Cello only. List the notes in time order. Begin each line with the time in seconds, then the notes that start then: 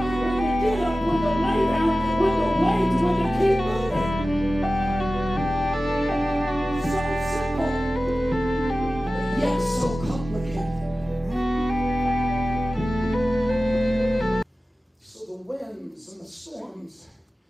Already playing: B3
1.09 A3
2.54 F#3
3.24 A3
3.95 G3
5.38 D4
6.83 D4
7.58 C4
9.06 F#3
9.81 E3
11.30 B3
12.75 A3
14.20 F#3